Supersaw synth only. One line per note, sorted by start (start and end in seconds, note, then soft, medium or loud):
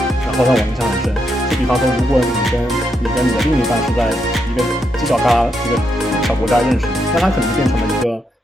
0.10 0.43 C4 loud
0.10 0.43 F4 medium
0.10 0.43 G#4 loud
0.45 0.62 C4 loud
0.45 0.62 F4 medium
0.45 0.62 G#4 loud
0.81 0.98 C4 medium
0.81 0.98 F4 medium
0.81 0.98 A#4 loud
1.16 1.26 C4 loud
1.16 1.26 F4 medium
1.16 1.26 G#4 loud
1.28 1.61 C4 medium
1.28 1.61 F4 medium
1.28 1.61 G#4 medium
1.64 1.96 C4 loud
1.64 1.96 F4 medium
1.64 1.96 G4 loud
1.99 2.31 C#4 loud
1.99 2.31 F4 medium
1.99 2.32 A#4 loud
2.34 2.51 C#4 loud
2.34 2.51 F4 medium
2.34 2.51 A#4 loud
2.70 2.87 C#4 loud
2.70 2.87 F4 medium
2.70 2.87 C5 loud
3.05 3.15 C#4 loud
3.05 3.15 F4 medium
3.05 3.15 A#4 loud
3.17 3.50 C#4 medium
3.17 3.50 F4 medium
3.17 3.50 A#4 medium
3.52 3.85 C#4 loud
3.52 3.85 F4 medium
3.52 3.85 G#4 loud
3.88 4.21 C#4 medium
3.88 4.21 F4 medium
3.88 4.21 A#4 loud
4.23 4.40 C#4 loud
4.23 4.41 F4 medium
4.23 4.41 A#4 loud
4.59 4.76 C#4 medium
4.59 4.76 F4 medium
4.59 4.76 C5 loud
4.94 5.04 C#4 loud
4.94 5.04 F4 medium
4.94 5.04 A#4 loud
5.18 5.35 C#4 loud
5.18 5.35 F4 medium
5.18 5.35 G#4 loud
5.53 5.74 C#4 medium
5.53 5.74 F4 medium
5.53 5.74 C#5 medium
5.77 6.09 C4 medium
5.77 6.10 D#4 medium
5.77 6.10 G#4 loud
6.12 6.29 C4 loud
6.12 6.29 D#4 medium
6.12 6.29 G#4 loud
6.48 6.65 C4 loud
6.48 6.65 D#4 medium
6.48 6.65 A#4 loud
6.83 6.93 C4 loud
6.83 6.93 D#4 medium
6.83 6.93 G#4 loud
6.95 7.27 C4 medium
6.95 7.27 D#4 medium
6.95 7.27 G#4 medium
7.30 7.63 C4 loud
7.30 7.63 D#4 medium
7.30 7.63 F4 loud
7.66 7.98 C4 medium
7.66 7.98 D#4 medium
7.66 7.98 G#4 loud
8.01 8.05 C4 loud
8.01 8.05 D#4 medium
8.01 8.05 G#4 loud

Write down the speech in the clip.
然后让我印象很深。就比方说，如果你跟你跟你的另一半是在一个犄角旮旯一个嗯小国家认识的，那他可能就变成了一个。